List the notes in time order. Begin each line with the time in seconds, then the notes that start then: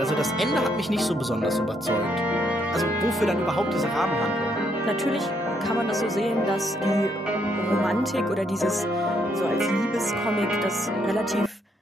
Already playing: G#1 G#2 D#3 G3 C4 G4
0.06 G#3 A3 C4 D#4 G4 A4 C5
0.15 G#3 D#4 G4 D#5
0.23 F1 F2 A3 F4
0.51 A3 D#4 F4 C5
0.59 A3 D#4 F4 C5
0.96 A3 D#4 F4 G4
1.41 A3 D#4 F4 C5
1.50 A3 D#4 F4 C5
1.85 F3 A3 D#4 F4 D#5
1.93 A3 D#4 F4 C5
2.02 F1 F2 D3 G#3 A#3 D4 A#4
2.30 G#3 D4 F4 A#4
2.38 G#3 D4 F4 C5
2.75 G#3 D4 F4 G#4 C5
3.20 G#3 D4 F4 A#4
3.28 G#3 D4 F4 C5
3.37 C4 G#4 C5
3.65 G#3 D4 F4 G4
3.73 G#3 D4 F4 C5
3.82 D#2 D#3 A#3 C#4 G4 A#4
4.10 G3 C#4 D#4 A#4
4.19 G3 C#4 D#4 C5
4.55 G3 G#3 C#4 D#4 G#4 A#4
4.72 G3 A#3 C#4 G4
5.01 G3 C#4 D#4 C#5
5.08 G3 C#4 D#4 C#5
5.17 F3 A#3 C#4 F4
5.45 G3 C#4 D#4 A#4
5.54 F#3 G3 C#4 D#4 A#4
5.62 G#1 G#2 G3 C4 D#4 G4
5.90 G#3 D#4 G4 C5
5.98 G#3 D#4 G4 G#4 C5
6.07 F3 C4 F4
6.36 G#3 D#4 G4 C5
6.44 G3 C4 D#4 G4
6.80 G3 G#3 C4 D#4 G4 C5
6.88 G#3 D#4 G4 D#5
7.25 G#3 C4 D#4 G4 G#4 D#5
7.33 G#3 D#4 G4 D#5
7.42 G#1 G#2 F3 D#4 F4
7.70 G#3 D#4 F4 C5
7.78 G#3 D#4 F4 A#4
8.15 G#3 D#4 F4 C5
8.60 G#3 D#4 F4 C5
8.69 G#3 D#4 F4 G#4
8.78 F3 C4 F4
9.06 G#3 D#4 F4 A#4
9.14 G#3 D#4 F4 C5
9.22 C#2 C#3 G3 C4 G4
9.51 G#3 C#4 F4 C5
9.58 G#3 C#4 F4 G#4 C5
9.66 A#3 F4 A#4
9.96 G#3 C#4 F4 A#4
10.03 G#3 D4 F4 G#4
10.12 A#1 A#2 A#3 D4
10.41 G#3 D4 F4 A#4
10.48 G#3 D4 F4 G#4
10.85 G3 G#3 A#3 D4 D#4 F4 G4 A#4
10.94 G#3 D4 F4 A#4
11.02 D#2 D#3 G3 D#4 A#4
11.30 G3 A#3 D#4 A#4
11.39 G3 A#3 D#4 F4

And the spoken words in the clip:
Also das Ende hat mich nicht so besonders überzeugt. Also wofür dann überhaupt diese Rahmenhandlung? Natürlich kann man das so sehen, dass die Romantik oder dieses so als Liebescomic das relativ